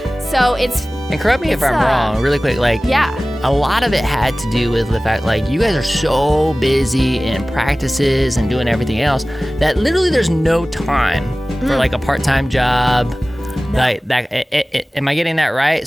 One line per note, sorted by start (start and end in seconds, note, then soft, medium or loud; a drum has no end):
0.00 0.22 D5 medium
0.05 0.67 G1 medium
0.05 0.23 G2 medium
0.05 0.23 D3 medium
0.05 0.23 G3 medium
0.05 0.23 D4 medium
0.05 0.22 G4 medium
0.05 2.80 B4 medium
0.05 0.21 B4 medium
0.05 2.80 D5 medium
0.05 0.27 F#5 medium
0.05 kick loud
0.05 closed hi-hat medium
0.23 0.39 G3 soft
0.23 0.39 D4 soft
0.23 0.40 G4 soft
0.23 0.40 B4 medium
0.23 0.40 E5 medium
0.23 closed hi-hat medium
0.27 2.81 G5 medium
0.40 0.58 G2 medium
0.40 0.58 D3 medium
0.40 0.58 G3 medium
0.40 0.58 D4 medium
0.40 0.57 G4 medium
0.40 0.56 B4 medium
0.40 0.78 E5 medium
0.40 snare loud
0.40 closed hi-hat medium
0.58 0.73 G3 soft
0.58 0.74 D4 soft
0.58 0.75 G4 soft
0.58 0.75 B4 medium
0.58 closed hi-hat medium
0.74 1.37 D2 medium
0.74 0.92 G3 medium
0.74 0.92 D4 medium
0.74 0.92 G4 medium
0.74 0.91 B4 medium
0.74 1.77 G5 loud
0.74 kick loud
0.74 closed hi-hat medium
0.92 1.08 G3 soft
0.92 1.09 D4 soft
0.92 1.09 G4 medium
0.92 1.09 B4 medium
0.92 closed hi-hat medium
1.09 1.27 G2 medium
1.09 1.27 D3 medium
1.09 1.27 G3 medium
1.09 1.27 D4 medium
1.09 1.26 G4 medium
1.09 1.25 B4 medium
1.09 snare loud
1.09 closed hi-hat medium
1.26 1.43 G3 soft
1.26 1.43 D4 soft
1.26 1.43 G4 medium
1.26 1.44 B4 medium
1.26 kick medium
1.26 closed hi-hat medium
1.43 1.75 G1 medium
1.43 1.61 G2 medium
1.43 1.61 D3 medium
1.43 1.61 G3 loud
1.43 1.61 D4 medium
1.43 1.60 G4 loud
1.43 1.59 B4 loud
1.43 kick loud
1.43 closed hi-hat medium
1.60 1.78 G3 soft
1.60 1.78 D4 medium
1.60 1.78 G4 medium
1.60 1.78 B4 medium
1.60 closed hi-hat medium
1.78 2.09 A1 medium
1.78 1.96 G2 medium
1.78 1.96 D3 medium
1.78 1.96 G3 medium
1.78 1.96 D4 medium
1.78 1.95 G4 medium
1.78 1.95 B4 loud
1.78 snare loud
1.78 closed hi-hat medium
1.96 2.12 G3 medium
1.96 2.12 D4 medium
1.96 2.13 G4 medium
1.96 2.13 B4 medium
1.96 closed hi-hat medium
2.13 2.44 B1 medium
2.13 2.31 G3 medium
2.13 2.31 D4 medium
2.13 2.30 G4 medium
2.13 2.29 B4 medium
2.13 2.48 D6 loud
2.13 kick loud
2.13 closed hi-hat medium
2.31 2.48 G3 soft
2.31 2.48 D4 soft
2.31 2.48 G4 soft
2.31 2.48 B4 medium
2.31 closed hi-hat medium
2.48 2.78 C2 medium
2.48 2.66 G2 medium
2.48 2.66 D3 medium
2.48 2.66 G3 medium
2.48 2.65 D4 medium
2.48 2.65 G4 medium
2.48 2.64 B4 medium
2.48 2.68 B5 medium
2.48 snare loud
2.48 closed hi-hat medium
2.65 2.83 G3 soft
2.65 2.83 D4 soft
2.65 2.83 G4 soft
2.65 2.83 B4 soft
2.65 2.82 A5 loud
2.65 kick medium
2.65 closed hi-hat medium
2.83 3.14 D2 medium
2.83 3.01 D3 medium
2.83 3.01 A3 medium
2.83 3.00 D4 medium
2.83 3.00 F#4 medium
2.83 2.99 A4 medium
2.83 3.00 E5 loud
2.83 kick loud
2.83 closed hi-hat medium
3.00 3.17 D4 soft
3.00 3.17 F#4 soft
3.00 3.17 A4 medium
3.00 3.18 A5 loud
3.00 closed hi-hat medium
3.17 3.48 C2 medium
3.17 3.35 D3 medium
3.17 3.35 A3 medium
3.17 3.34 D4 medium
3.17 3.34 F#4 medium
3.17 3.33 A4 medium
3.17 3.42 B4 medium
3.17 4.21 D5 medium
3.17 3.38 E5 loud
3.17 4.21 F#5 medium
3.17 snare loud
3.17 closed hi-hat medium
3.34 3.51 D4 soft
3.34 3.52 F#4 medium
3.34 3.52 A4 medium
3.34 3.70 F#5 loud
3.34 closed hi-hat medium
3.42 4.20 A4 medium
3.51 3.82 B1 medium
3.51 3.69 A3 medium
3.51 3.69 D4 medium
3.51 3.68 F#4 medium
3.51 3.67 A4 medium
3.51 kick loud
3.51 closed hi-hat medium
3.68 3.86 D4 soft
3.68 3.86 F#4 soft
3.68 3.86 A4 medium
3.68 closed hi-hat medium
3.86 4.17 A1 medium
3.86 4.04 D3 medium
3.86 4.04 A3 medium
3.86 4.04 D4 medium
3.86 4.03 F#4 medium
3.86 4.02 A4 loud
3.86 snare loud
3.86 closed hi-hat medium
4.03 4.20 D4 medium
4.03 4.21 F#4 medium
4.03 4.21 A4 medium
4.03 kick medium
4.03 closed hi-hat medium
4.20 4.83 G1 medium
4.20 4.38 G2 medium
4.20 4.39 D3 medium
4.20 4.39 G3 medium
4.20 4.38 D4 medium
4.20 4.37 G4 medium
4.20 4.36 B4 medium
4.20 4.40 D6 loud
4.20 kick loud
4.20 closed hi-hat medium
4.38 4.54 G3 soft
4.38 4.54 D4 medium
4.38 4.55 G4 medium
4.38 4.55 B4 medium
4.38 4.58 B5 medium
4.38 closed hi-hat medium
4.55 4.73 G2 medium
4.55 4.73 D3 medium
4.55 4.73 G3 medium
4.55 4.72 D4 medium
4.55 4.71 G4 medium
4.55 5.58 B4 medium
4.55 4.71 B4 medium
4.55 5.59 D5 medium
4.55 4.77 F#5 medium
4.55 4.75 D6 loud
4.55 snare loud
4.55 closed hi-hat medium
4.72 4.88 G3 soft
4.72 4.88 D4 soft
4.72 4.89 G4 medium
4.72 4.90 B4 medium
4.72 4.90 B5 loud
4.72 closed hi-hat medium
4.77 5.59 G5 medium
4.89 5.52 D2 medium
4.89 5.07 G3 medium
4.89 5.08 D4 medium
4.89 5.07 G4 medium
4.89 5.06 B4 medium
4.89 5.06 A5 medium
4.89 kick loud
4.89 closed hi-hat medium
5.07 5.23 G3 soft
5.07 5.23 D4 soft
5.07 5.24 G4 medium
5.07 5.24 B4 medium
5.07 5.27 G5 loud
5.07 closed hi-hat medium
5.24 5.42 G2 medium
5.24 5.42 D3 medium
5.24 5.42 G3 medium
5.24 5.41 D4 medium
5.24 5.41 G4 medium
5.24 5.40 B4 medium
5.24 5.59 D5 loud
5.24 snare loud
5.24 closed hi-hat medium
5.42 5.58 G3 soft
5.42 5.58 D4 soft
5.42 5.59 G4 medium
5.42 5.59 B4 medium
5.42 kick medium
5.42 closed hi-hat medium
5.59 6.21 G1 medium
5.59 5.77 G2 medium
5.59 5.77 D3 medium
5.59 5.76 G3 medium
5.59 5.76 D4 medium
5.59 5.75 G4 medium
5.59 5.74 B4 medium
5.59 6.97 B4 medium
5.59 5.94 D5 medium
5.59 6.98 D5 medium
5.59 kick loud
5.59 crash medium
5.63 6.99 G5 medium
5.75 5.93 G3 soft
5.75 5.93 D4 soft
5.75 5.94 G4 medium
5.75 5.94 B4 medium
5.75 closed hi-hat medium
5.93 6.11 G2 medium
5.93 6.12 D3 medium
5.93 6.12 G3 medium
5.93 6.12 D4 medium
5.93 6.11 G4 medium
5.93 6.11 B4 medium
5.93 6.14 B4 medium
5.93 snare loud
5.93 closed hi-hat medium
6.12 6.28 G3 medium
6.12 6.29 D4 medium
6.12 6.30 G4 medium
6.12 6.32 A4 medium
6.12 6.29 B4 medium
6.12 closed hi-hat medium
6.29 6.91 D2 medium
6.29 6.46 G3 medium
6.29 6.46 D4 medium
6.29 6.97 G4 loud
6.29 6.45 G4 medium
6.29 6.45 B4 medium
6.29 kick loud
6.29 closed hi-hat medium
6.46 6.62 G3 soft
6.46 6.62 D4 medium
6.46 6.63 G4 medium
6.46 6.63 B4 medium
6.46 closed hi-hat medium
6.63 6.81 G2 medium
6.63 6.81 D3 medium
6.63 6.81 G3 medium
6.63 6.80 D4 medium
6.63 6.79 G4 loud
6.63 6.79 B4 medium
6.63 snare loud
6.63 closed hi-hat medium
6.80 6.97 G3 soft
6.80 6.98 D4 medium
6.80 6.98 G4 medium
6.80 6.98 B4 medium
6.80 kick medium
6.80 closed hi-hat medium
6.98 7.60 C2 medium
6.98 7.16 C3 medium
6.98 7.16 G3 medium
6.98 7.16 C4 medium
6.98 7.16 E4 medium
6.98 7.20 B4 medium
6.98 7.15 C5 medium
6.98 8.37 E5 medium
6.98 kick loud
6.98 closed hi-hat medium
7.02 8.37 G5 medium
7.16 7.33 C4 medium
7.16 7.33 E4 medium
7.16 7.33 C5 medium
7.16 8.36 C5 medium
7.16 closed hi-hat medium
7.33 7.51 C3 medium
7.33 7.51 G3 medium
7.33 7.51 C4 medium
7.33 7.51 E4 medium
7.33 7.49 C5 medium
7.33 snare medium
7.33 closed hi-hat medium
7.51 7.68 C4 soft
7.51 7.68 E4 medium
7.51 7.68 C5 medium
7.51 closed hi-hat medium
7.68 7.97 B1 medium
7.68 7.85 G3 medium
7.68 7.86 C4 medium
7.68 7.85 E4 medium
7.68 7.84 C5 medium
7.68 kick loud
7.68 closed hi-hat medium
7.85 8.01 C4 soft
7.85 8.01 E4 medium
7.85 8.02 C5 medium
7.85 closed hi-hat medium
8.02 8.32 C2 medium
8.02 8.19 C3 medium
8.02 8.20 G3 medium
8.02 8.20 C4 medium
8.02 8.19 E4 medium
8.02 8.18 C5 medium
8.02 snare loud
8.02 closed hi-hat medium
8.19 8.38 C4 soft
8.19 8.37 E4 medium
8.19 8.37 C5 medium
8.19 kick medium
8.19 closed hi-hat medium
8.37 8.99 D2 medium
8.37 8.54 D3 medium
8.37 8.55 A3 medium
8.37 8.55 D4 medium
8.37 8.54 F#4 loud
8.37 11.11 A4 medium
8.37 8.53 A4 medium
8.37 8.62 E5 medium
8.37 8.59 G5 medium
8.37 kick loud
8.37 closed hi-hat medium
8.54 8.72 D4 soft
8.54 8.72 F#4 medium
8.54 8.72 A4 medium
8.54 closed hi-hat medium
8.59 11.11 D5 medium
8.59 11.12 F#5 medium
8.72 8.89 D3 medium
8.72 8.89 A3 medium
8.72 8.90 D4 medium
8.72 8.89 F#4 medium
8.72 8.88 A4 loud
8.72 snare loud
8.72 closed hi-hat medium
8.89 9.05 D4 soft
8.89 9.06 F#4 medium
8.89 9.06 A4 medium
8.89 closed hi-hat medium
9.06 9.68 A1 medium
9.06 9.23 A3 medium
9.06 9.24 D4 medium
9.06 9.23 F#4 medium
9.06 9.22 A4 medium
9.06 kick loud
9.06 closed hi-hat medium
9.23 9.41 D4 soft
9.23 9.41 F#4 medium
9.23 9.41 A4 medium
9.23 closed hi-hat medium
9.41 9.58 D3 medium
9.41 9.59 A3 medium
9.41 9.59 D4 medium
9.41 9.57 F#4 medium
9.41 9.56 A4 loud
9.41 snare loud
9.41 closed hi-hat medium
9.58 9.75 D4 soft
9.58 9.75 F#4 medium
9.58 9.75 A4 medium
9.58 kick medium
9.58 closed hi-hat medium
9.75 10.37 D2 medium
9.75 9.93 D3 medium
9.75 9.93 A3 medium
9.75 9.93 D4 medium
9.75 9.92 F#4 medium
9.75 9.91 A4 loud
9.75 kick loud
9.75 closed hi-hat medium
9.92 10.09 D4 soft
9.92 10.09 F#4 medium
9.92 10.10 A4 medium
9.92 closed hi-hat medium
10.09 10.27 D3 medium
10.09 10.27 A3 medium
10.09 10.27 D4 medium
10.09 10.27 F#4 medium
10.09 10.25 A4 medium
10.09 snare loud
10.09 closed hi-hat medium
10.27 10.43 D4 soft
10.27 10.44 F#4 medium
10.27 10.44 A4 medium
10.27 closed hi-hat medium
10.44 11.07 A1 medium
10.44 10.62 A3 medium
10.44 10.61 D4 medium
10.44 10.61 F#4 medium
10.44 10.60 A4 medium
10.44 kick loud
10.44 closed hi-hat medium
10.61 10.78 D4 medium
10.61 10.78 F#4 medium
10.61 10.78 A4 medium
10.61 closed hi-hat medium
10.78 10.96 D3 medium
10.78 10.96 A3 medium
10.78 10.97 D4 medium
10.78 10.96 F#4 medium
10.78 10.95 A4 medium
10.78 snare loud
10.78 closed hi-hat medium
10.96 11.13 D4 soft
10.96 11.14 F#4 medium
10.96 11.14 A4 medium
10.96 kick medium
10.96 closed hi-hat medium
11.13 11.76 G1 medium
11.13 11.31 G2 medium
11.13 11.31 D3 medium
11.13 11.31 G3 medium
11.13 11.31 D4 medium
11.13 11.31 G4 medium
11.13 13.85 B4 medium
11.13 11.30 B4 medium
11.13 13.85 D5 medium
11.13 11.36 F#5 medium
11.13 kick loud
11.13 closed hi-hat medium
11.31 11.48 G3 soft
11.31 11.48 D4 medium
11.31 11.48 G4 medium
11.31 11.48 B4 medium
11.31 closed hi-hat medium
11.36 13.85 G5 medium
11.48 11.66 G2 medium
11.48 11.66 D3 medium
11.48 11.66 G3 medium
11.48 11.66 D4 medium
11.48 11.66 G4 medium
11.48 11.65 B4 loud
11.48 snare loud
11.48 closed hi-hat medium
11.66 11.82 G3 soft
11.66 11.83 D4 medium
11.66 11.83 G4 medium
11.66 11.83 B4 medium
11.66 closed hi-hat medium
11.83 12.45 D2 medium
11.83 12.01 G3 medium
11.83 12.01 D4 medium
11.83 12.00 G4 medium
11.83 11.99 B4 medium
11.83 kick loud
11.83 closed hi-hat medium
12.00 12.18 G3 medium
12.00 12.18 D4 medium
12.00 12.18 G4 medium
12.00 12.18 B4 medium
12.00 closed hi-hat medium
12.18 12.35 G2 medium
12.18 12.35 D3 medium
12.18 12.36 G3 medium
12.18 12.35 D4 medium
12.18 12.35 G4 medium
12.18 12.34 B4 loud
12.18 snare loud
12.18 closed hi-hat medium
12.35 12.52 G3 medium
12.35 12.52 D4 soft
12.35 12.53 G4 medium
12.35 12.53 B4 medium
12.35 kick medium
12.35 closed hi-hat medium
12.53 13.14 G1 loud
12.53 12.70 G2 medium
12.53 12.70 D3 medium
12.53 12.70 G3 loud
12.53 12.70 D4 medium
12.53 12.69 G4 medium
12.53 12.68 B4 loud
12.53 kick loud
12.53 closed hi-hat medium
12.70 12.86 G3 medium
12.70 12.86 D4 medium
12.70 12.87 G4 medium
12.70 12.87 B4 medium
12.70 closed hi-hat medium
12.87 13.04 G2 medium
12.87 13.04 D3 medium
12.87 13.05 G3 medium
12.87 13.04 D4 medium
12.87 13.04 G4 medium
12.87 13.03 B4 loud
12.87 snare loud
12.87 closed hi-hat medium
13.04 13.20 G3 soft
13.04 13.21 D4 medium
13.04 13.22 G4 medium
13.04 13.22 B4 medium
13.04 closed hi-hat medium
13.21 13.51 B1 medium
13.21 13.39 G3 medium
13.21 13.38 D4 medium
13.21 13.38 G4 medium
13.21 13.37 B4 medium
13.21 kick loud
13.21 closed hi-hat medium
13.38 13.56 G3 soft
13.38 13.56 D4 medium
13.38 13.56 G4 medium
13.38 13.56 B4 medium
13.38 closed hi-hat medium
13.56 13.85 C2 medium
13.56 13.74 G2 medium
13.56 13.74 D3 medium
13.56 13.73 G3 medium
13.56 13.73 D4 medium
13.56 13.72 G4 medium
13.56 13.72 B4 medium
13.56 snare loud
13.56 closed hi-hat medium
13.73 13.85 G3 soft
13.73 13.85 D4 medium
13.73 13.85 G4 medium
13.73 13.85 B4 medium
13.73 kick medium
13.73 closed hi-hat medium